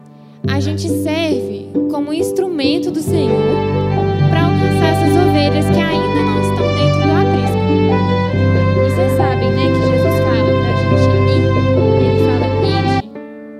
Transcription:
0.44 G2
0.88 D4 B4
1.31 G4 B4
1.75 D4 B4
2.19 G4 B4
2.63 D4 B4
3.07 G1 G2 D3 B3 D4 G4 A4 D5
3.29 B4 G5
3.52 G4 D5
3.74 G4 B4
3.96 E3 G4 D5 G5
4.18 D3 D5
4.40 F#3 D4 G4
4.61 B4
4.83 G3 G4 B4 E5
5.04 D4 G4
5.25 G4 G5
5.47 B4 G5
5.69 G2 G4 B4 D5
5.91 G4 G5
6.13 D4 D5
6.35 G4 B4
6.59 G3 G4 B4 D5
6.81 D3 D5
7.03 D4 G4
7.23 B4
7.46 F#3 A4 B4 G5
7.68 D4 G4
7.89 B4 G5
8.11 B4 G5
8.33 G1 G2 E3 C4 E4 C5
8.55 C5
8.76 D3 G4
8.97 C4 C5
9.19 C3 G4 C5 G5
9.41 G3 G4
9.62 E3 C4 E4
9.83 C5
10.04 D3 E4 G4 E5
10.26 C4 E4
10.47 C3 G4 C5
10.70 C5
10.90 G2 C4 D5
11.13 G4 C5
11.34 E4 G4
11.56 C4 C5
11.76 C3 G4 A4 C5
11.99 G3 G4
12.19 D3 C4 E4
12.41 C5
12.61 E3 E4 G4
12.83 C4 E4

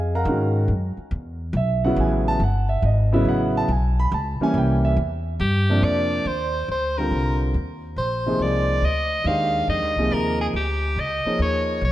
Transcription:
Already playing: F2 G#4 D#5 F5 G#5
0.15 A#4 F5 F#5 A#5
0.25 G#2 D#3 G#3 C#4 F#4
0.68 F#2
0.97 muted upright bass stroke
1.11 E2
1.53 B1 E5
1.84 C#3 F#3 B3 E4 F#5
1.96 A1 G#5
2.28 A5
2.40 G1 F#5
2.69 E5
2.82 G#1 D#5
3.12 C#3 F#3 B3 E4 E5
3.25 A1 F#5
3.57 A5
3.68 B1 G#5
4.00 B5
4.12 C#2 A5
4.40 E3 G3 A#3 C#4 G#5, muted upright bass stroke
4.54 C2 G5
4.85 E5
4.96 E2
5.40 G2 G4
5.69 C3 F3 A#3 D4
5.82 F2 D5
6.25 D#2 C5
6.68 D2 C5
6.98 D3 G3 C4 F4 A#4
7.11 C2
7.54 D#2
7.96 A#1 C5
8.26 C3 F3 A#3 D#4 G#4
8.39 C2 D5
8.82 D2 D#5
9.24 D#2 D#3 G#3 D4 G4 C5 F5
9.68 F2 D#5
9.82 D#2
9.96 C2 C3 F3 A#3 D#4 G#4
10.11 D#2 A#4
10.41 G#4
10.53 D2 G4
10.96 C#2 D#5
11.25 F3 A#3 D#4 G#4 C#5, muted upright bass stroke
11.39 D#2 C#5
11.81 B1 C#5

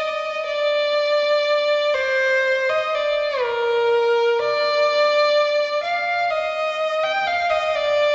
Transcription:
Already playing: D#5
0.47 D5
1.94 C5
2.69 D#5
2.95 D5
3.41 A#4
4.39 D5
5.84 F5
6.31 D#5
7.04 G5
7.28 F5
7.50 D#5
7.75 D5

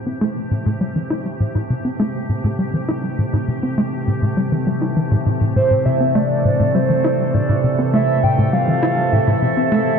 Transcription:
Already playing: C3 E3 A3 C4 G4
0.06 C4
0.21 A3
0.51 A2
0.66 A2
0.81 G3
0.96 E3
1.10 E4
1.40 A2
1.55 A2
1.70 C3
1.85 C4
1.99 A3
2.29 A2
2.44 A2
2.59 G3
2.74 E3
2.89 E4
3.18 A2
3.33 A2
3.48 C3
3.63 C4
3.78 A3
4.07 A2
4.22 A2
4.37 G3
4.52 E3
4.67 G3
4.81 E4
4.96 E3
5.11 A2
5.26 A2
5.41 A2
5.56 A2 A4 C5
5.71 A2
5.85 C3 E5
6.00 C4
6.15 A3 D5
6.45 A2
6.60 A2
6.75 G3 C5
6.90 E3
7.04 E4
7.34 A2 D5
7.49 A2
7.64 C3
7.79 C4
7.93 A3 E5
8.23 A2 G5
8.38 A2
8.53 G3 F5
8.68 E3
8.83 E4
9.12 A2 E5
9.27 A2
9.42 C3
9.57 C4
9.72 A3 E5

